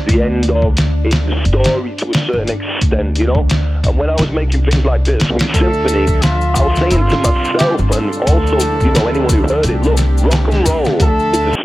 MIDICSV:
0, 0, Header, 1, 6, 480
1, 0, Start_track
1, 0, Key_signature, -1, "minor"
1, 0, Tempo, 681818
1, 61, Time_signature, 4, 2, 24, 8
1, 8133, End_track
2, 0, Start_track
2, 0, Title_t, "Muted trumpet"
2, 0, Program_c, 0, 59
2, 3905, Note_on_c, 0, 69, 113
2, 4381, Note_on_c, 0, 65, 90
2, 4392, Note_off_c, 0, 69, 0
2, 4857, Note_off_c, 0, 65, 0
2, 4861, Note_on_c, 0, 65, 93
2, 5313, Note_off_c, 0, 65, 0
2, 5341, Note_on_c, 0, 67, 93
2, 5449, Note_off_c, 0, 67, 0
2, 5579, Note_on_c, 0, 69, 96
2, 6992, Note_off_c, 0, 69, 0
2, 7757, Note_on_c, 0, 69, 113
2, 8133, Note_off_c, 0, 69, 0
2, 8133, End_track
3, 0, Start_track
3, 0, Title_t, "Synth drone"
3, 0, Program_c, 1, 95
3, 0, Note_on_c, 1, 62, 83
3, 3892, Note_off_c, 1, 62, 0
3, 3901, Note_on_c, 1, 62, 83
3, 8133, Note_off_c, 1, 62, 0
3, 8133, End_track
4, 0, Start_track
4, 0, Title_t, "String section"
4, 0, Program_c, 2, 48
4, 3900, Note_on_c, 2, 76, 69
4, 3901, Note_on_c, 2, 50, 69
4, 3901, Note_on_c, 2, 53, 63
4, 4851, Note_off_c, 2, 76, 0
4, 4852, Note_off_c, 2, 50, 0
4, 4852, Note_off_c, 2, 53, 0
4, 4858, Note_on_c, 2, 48, 63
4, 4858, Note_on_c, 2, 55, 60
4, 4859, Note_on_c, 2, 65, 72
4, 5810, Note_off_c, 2, 48, 0
4, 5810, Note_off_c, 2, 55, 0
4, 5811, Note_off_c, 2, 65, 0
4, 5819, Note_on_c, 2, 53, 61
4, 5821, Note_on_c, 2, 50, 72
4, 5822, Note_on_c, 2, 64, 72
4, 6771, Note_off_c, 2, 53, 0
4, 6772, Note_off_c, 2, 50, 0
4, 6772, Note_off_c, 2, 64, 0
4, 6785, Note_on_c, 2, 48, 71
4, 6785, Note_on_c, 2, 57, 63
4, 6785, Note_on_c, 2, 67, 76
4, 7734, Note_off_c, 2, 48, 0
4, 7734, Note_off_c, 2, 57, 0
4, 7734, Note_off_c, 2, 67, 0
4, 7742, Note_on_c, 2, 76, 72
4, 7743, Note_on_c, 2, 50, 70
4, 7745, Note_on_c, 2, 53, 58
4, 8133, Note_off_c, 2, 50, 0
4, 8133, Note_off_c, 2, 53, 0
4, 8133, Note_off_c, 2, 76, 0
4, 8133, End_track
5, 0, Start_track
5, 0, Title_t, "Upright bass"
5, 0, Program_c, 3, 32
5, 63, Note_on_c, 3, 38, 94
5, 1025, Note_on_c, 3, 31, 91
5, 1036, Note_off_c, 3, 38, 0
5, 1144, Note_off_c, 3, 31, 0
5, 1642, Note_on_c, 3, 31, 91
5, 1731, Note_off_c, 3, 31, 0
5, 1983, Note_on_c, 3, 38, 91
5, 2922, Note_off_c, 3, 38, 0
5, 2946, Note_on_c, 3, 36, 90
5, 3644, Note_off_c, 3, 36, 0
5, 3664, Note_on_c, 3, 36, 78
5, 3783, Note_off_c, 3, 36, 0
5, 3902, Note_on_c, 3, 38, 95
5, 4867, Note_on_c, 3, 31, 90
5, 4878, Note_off_c, 3, 38, 0
5, 4985, Note_off_c, 3, 31, 0
5, 5482, Note_on_c, 3, 31, 93
5, 5571, Note_off_c, 3, 31, 0
5, 5823, Note_on_c, 3, 38, 93
5, 6763, Note_off_c, 3, 38, 0
5, 6787, Note_on_c, 3, 36, 91
5, 7484, Note_off_c, 3, 36, 0
5, 7503, Note_on_c, 3, 36, 78
5, 7623, Note_off_c, 3, 36, 0
5, 7744, Note_on_c, 3, 38, 95
5, 8133, Note_off_c, 3, 38, 0
5, 8133, End_track
6, 0, Start_track
6, 0, Title_t, "Drums"
6, 61, Note_on_c, 9, 36, 103
6, 62, Note_on_c, 9, 42, 85
6, 131, Note_off_c, 9, 36, 0
6, 133, Note_off_c, 9, 42, 0
6, 302, Note_on_c, 9, 42, 69
6, 372, Note_off_c, 9, 42, 0
6, 438, Note_on_c, 9, 36, 89
6, 508, Note_off_c, 9, 36, 0
6, 541, Note_on_c, 9, 42, 84
6, 551, Note_on_c, 9, 38, 108
6, 611, Note_off_c, 9, 42, 0
6, 622, Note_off_c, 9, 38, 0
6, 782, Note_on_c, 9, 42, 75
6, 793, Note_on_c, 9, 38, 97
6, 853, Note_off_c, 9, 42, 0
6, 863, Note_off_c, 9, 38, 0
6, 1022, Note_on_c, 9, 42, 54
6, 1092, Note_off_c, 9, 42, 0
6, 1156, Note_on_c, 9, 42, 76
6, 1167, Note_on_c, 9, 38, 92
6, 1227, Note_off_c, 9, 42, 0
6, 1237, Note_off_c, 9, 38, 0
6, 1397, Note_on_c, 9, 42, 61
6, 1468, Note_off_c, 9, 42, 0
6, 1500, Note_on_c, 9, 42, 78
6, 1511, Note_on_c, 9, 38, 107
6, 1571, Note_off_c, 9, 42, 0
6, 1581, Note_off_c, 9, 38, 0
6, 1742, Note_on_c, 9, 42, 66
6, 1812, Note_off_c, 9, 42, 0
6, 1981, Note_on_c, 9, 36, 105
6, 1981, Note_on_c, 9, 42, 85
6, 2051, Note_off_c, 9, 36, 0
6, 2051, Note_off_c, 9, 42, 0
6, 2221, Note_on_c, 9, 42, 66
6, 2291, Note_off_c, 9, 42, 0
6, 2357, Note_on_c, 9, 36, 95
6, 2428, Note_off_c, 9, 36, 0
6, 2461, Note_on_c, 9, 42, 82
6, 2471, Note_on_c, 9, 38, 109
6, 2531, Note_off_c, 9, 42, 0
6, 2542, Note_off_c, 9, 38, 0
6, 2700, Note_on_c, 9, 36, 99
6, 2702, Note_on_c, 9, 42, 67
6, 2771, Note_off_c, 9, 36, 0
6, 2773, Note_off_c, 9, 42, 0
6, 2941, Note_on_c, 9, 42, 70
6, 2951, Note_on_c, 9, 38, 90
6, 3011, Note_off_c, 9, 42, 0
6, 3022, Note_off_c, 9, 38, 0
6, 3182, Note_on_c, 9, 42, 59
6, 3252, Note_off_c, 9, 42, 0
6, 3317, Note_on_c, 9, 42, 73
6, 3328, Note_on_c, 9, 38, 98
6, 3388, Note_off_c, 9, 42, 0
6, 3398, Note_off_c, 9, 38, 0
6, 3557, Note_on_c, 9, 42, 61
6, 3628, Note_off_c, 9, 42, 0
6, 3659, Note_on_c, 9, 42, 72
6, 3670, Note_on_c, 9, 38, 95
6, 3730, Note_off_c, 9, 42, 0
6, 3740, Note_off_c, 9, 38, 0
6, 3796, Note_on_c, 9, 42, 77
6, 3807, Note_on_c, 9, 38, 104
6, 3867, Note_off_c, 9, 42, 0
6, 3877, Note_off_c, 9, 38, 0
6, 3899, Note_on_c, 9, 36, 106
6, 3900, Note_on_c, 9, 42, 82
6, 3903, Note_on_c, 9, 82, 52
6, 3970, Note_off_c, 9, 36, 0
6, 3971, Note_off_c, 9, 42, 0
6, 3974, Note_off_c, 9, 82, 0
6, 4037, Note_on_c, 9, 82, 23
6, 4107, Note_off_c, 9, 82, 0
6, 4140, Note_on_c, 9, 42, 65
6, 4141, Note_on_c, 9, 82, 87
6, 4210, Note_off_c, 9, 42, 0
6, 4212, Note_off_c, 9, 82, 0
6, 4274, Note_on_c, 9, 82, 37
6, 4277, Note_on_c, 9, 36, 94
6, 4344, Note_off_c, 9, 82, 0
6, 4347, Note_off_c, 9, 36, 0
6, 4379, Note_on_c, 9, 42, 79
6, 4382, Note_on_c, 9, 82, 45
6, 4389, Note_on_c, 9, 38, 110
6, 4449, Note_off_c, 9, 42, 0
6, 4452, Note_off_c, 9, 82, 0
6, 4460, Note_off_c, 9, 38, 0
6, 4514, Note_on_c, 9, 82, 25
6, 4584, Note_off_c, 9, 82, 0
6, 4614, Note_on_c, 9, 82, 85
6, 4620, Note_on_c, 9, 36, 90
6, 4620, Note_on_c, 9, 42, 68
6, 4685, Note_off_c, 9, 82, 0
6, 4690, Note_off_c, 9, 36, 0
6, 4690, Note_off_c, 9, 42, 0
6, 4755, Note_on_c, 9, 82, 35
6, 4768, Note_on_c, 9, 38, 48
6, 4825, Note_off_c, 9, 82, 0
6, 4839, Note_off_c, 9, 38, 0
6, 4861, Note_on_c, 9, 42, 75
6, 4864, Note_on_c, 9, 82, 44
6, 4932, Note_off_c, 9, 42, 0
6, 4934, Note_off_c, 9, 82, 0
6, 4994, Note_on_c, 9, 82, 26
6, 5010, Note_on_c, 9, 38, 48
6, 5064, Note_off_c, 9, 82, 0
6, 5081, Note_off_c, 9, 38, 0
6, 5098, Note_on_c, 9, 82, 97
6, 5101, Note_on_c, 9, 36, 94
6, 5102, Note_on_c, 9, 42, 66
6, 5169, Note_off_c, 9, 82, 0
6, 5171, Note_off_c, 9, 36, 0
6, 5172, Note_off_c, 9, 42, 0
6, 5242, Note_on_c, 9, 82, 38
6, 5312, Note_off_c, 9, 82, 0
6, 5343, Note_on_c, 9, 42, 80
6, 5344, Note_on_c, 9, 82, 42
6, 5353, Note_on_c, 9, 38, 105
6, 5413, Note_off_c, 9, 42, 0
6, 5415, Note_off_c, 9, 82, 0
6, 5424, Note_off_c, 9, 38, 0
6, 5477, Note_on_c, 9, 82, 23
6, 5548, Note_off_c, 9, 82, 0
6, 5576, Note_on_c, 9, 82, 83
6, 5582, Note_on_c, 9, 42, 66
6, 5647, Note_off_c, 9, 82, 0
6, 5652, Note_off_c, 9, 42, 0
6, 5721, Note_on_c, 9, 82, 32
6, 5792, Note_off_c, 9, 82, 0
6, 5821, Note_on_c, 9, 36, 113
6, 5822, Note_on_c, 9, 42, 87
6, 5822, Note_on_c, 9, 82, 53
6, 5892, Note_off_c, 9, 36, 0
6, 5893, Note_off_c, 9, 42, 0
6, 5893, Note_off_c, 9, 82, 0
6, 5960, Note_on_c, 9, 82, 24
6, 6030, Note_off_c, 9, 82, 0
6, 6053, Note_on_c, 9, 82, 94
6, 6062, Note_on_c, 9, 42, 63
6, 6123, Note_off_c, 9, 82, 0
6, 6132, Note_off_c, 9, 42, 0
6, 6198, Note_on_c, 9, 36, 90
6, 6198, Note_on_c, 9, 82, 38
6, 6268, Note_off_c, 9, 36, 0
6, 6268, Note_off_c, 9, 82, 0
6, 6300, Note_on_c, 9, 42, 82
6, 6301, Note_on_c, 9, 82, 49
6, 6311, Note_on_c, 9, 38, 107
6, 6370, Note_off_c, 9, 42, 0
6, 6372, Note_off_c, 9, 82, 0
6, 6381, Note_off_c, 9, 38, 0
6, 6438, Note_on_c, 9, 82, 26
6, 6508, Note_off_c, 9, 82, 0
6, 6541, Note_on_c, 9, 36, 98
6, 6541, Note_on_c, 9, 42, 64
6, 6541, Note_on_c, 9, 82, 97
6, 6611, Note_off_c, 9, 36, 0
6, 6611, Note_off_c, 9, 42, 0
6, 6612, Note_off_c, 9, 82, 0
6, 6673, Note_on_c, 9, 82, 39
6, 6744, Note_off_c, 9, 82, 0
6, 6782, Note_on_c, 9, 42, 80
6, 6786, Note_on_c, 9, 82, 45
6, 6852, Note_off_c, 9, 42, 0
6, 6857, Note_off_c, 9, 82, 0
6, 6923, Note_on_c, 9, 82, 24
6, 6993, Note_off_c, 9, 82, 0
6, 7018, Note_on_c, 9, 82, 85
6, 7022, Note_on_c, 9, 42, 66
6, 7033, Note_on_c, 9, 38, 46
6, 7089, Note_off_c, 9, 82, 0
6, 7092, Note_off_c, 9, 42, 0
6, 7103, Note_off_c, 9, 38, 0
6, 7164, Note_on_c, 9, 82, 43
6, 7235, Note_off_c, 9, 82, 0
6, 7258, Note_on_c, 9, 82, 50
6, 7261, Note_on_c, 9, 42, 76
6, 7272, Note_on_c, 9, 38, 105
6, 7329, Note_off_c, 9, 82, 0
6, 7332, Note_off_c, 9, 42, 0
6, 7342, Note_off_c, 9, 38, 0
6, 7401, Note_on_c, 9, 82, 26
6, 7409, Note_on_c, 9, 38, 40
6, 7471, Note_off_c, 9, 82, 0
6, 7480, Note_off_c, 9, 38, 0
6, 7501, Note_on_c, 9, 36, 91
6, 7502, Note_on_c, 9, 42, 66
6, 7503, Note_on_c, 9, 82, 96
6, 7572, Note_off_c, 9, 36, 0
6, 7572, Note_off_c, 9, 42, 0
6, 7574, Note_off_c, 9, 82, 0
6, 7635, Note_on_c, 9, 82, 35
6, 7649, Note_on_c, 9, 38, 44
6, 7706, Note_off_c, 9, 82, 0
6, 7719, Note_off_c, 9, 38, 0
6, 7742, Note_on_c, 9, 36, 112
6, 7742, Note_on_c, 9, 42, 84
6, 7745, Note_on_c, 9, 82, 48
6, 7812, Note_off_c, 9, 36, 0
6, 7813, Note_off_c, 9, 42, 0
6, 7816, Note_off_c, 9, 82, 0
6, 7880, Note_on_c, 9, 82, 25
6, 7950, Note_off_c, 9, 82, 0
6, 7981, Note_on_c, 9, 42, 65
6, 7983, Note_on_c, 9, 82, 86
6, 8051, Note_off_c, 9, 42, 0
6, 8053, Note_off_c, 9, 82, 0
6, 8133, End_track
0, 0, End_of_file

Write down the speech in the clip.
the end of it, the story to a certain extent, you know. And when I was making things like Bittersweet Symphony, I was saying to myself and also, you know, anyone who heard it, look, rock and roll is a